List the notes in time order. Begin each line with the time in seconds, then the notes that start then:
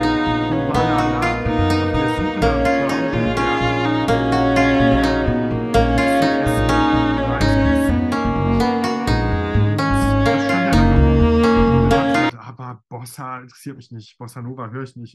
Already playing: A#1 C#3 B3 D#4 F4
0.03 D#4
0.27 A#1
0.52 C#4
0.74 A#1 A#3 B3 D#4
0.98 F#4
1.21 F4
1.45 A#2 D#4
1.58 F#2
1.70 D#4
1.93 A#2 D#4
2.17 F#2
2.41 A#1 A#2 G#3 A#3 C#4
2.65 F4
2.89 D#4
3.13 A#2 F4
3.25 A#1
3.36 C#4 F4
3.61 A#1
3.85 D#4
4.08 A#1 C#3 F#3 A#3 C#4 D#4
4.32 F#4
4.56 F4
4.79 A#2
4.91 A#1
5.04 D#4
5.27 A#2 B3
5.50 A#1 A#3
5.73 A#1 A#2 G#3 A#3 C#4
5.98 F4
6.22 D#4
6.45 A#2 D#4
6.57 A#1
6.69 C#4
6.93 A#1
7.17 C#4
7.40 G#1 C#4 D#4
7.64 D#2
7.88 F2 B3
8.12 A#3 C#4
8.25 F#1
8.36 F#1
8.60 B3
8.84 F#4
9.07 A#1 G#3 D#4
9.32 F2
9.54 G#2
9.78 C#4
9.90 G#1
10.02 G#1
10.26 A#3
10.49 F4
10.72 F#1 A#3 D#4
10.96 C#2
11.20 D#2
11.43 C#4
11.56 F1
11.67 F1
11.91 A#3 C#4
12.14 D#4 F4